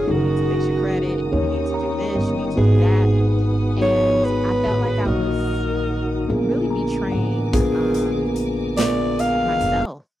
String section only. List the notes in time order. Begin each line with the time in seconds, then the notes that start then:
Already playing: D#5 D#6
0.09 G#5 A#5
1.32 G5 C#6
2.56 F#5 G#5 B5
5.06 D#5 A#5
6.28 G#5 A#5 D6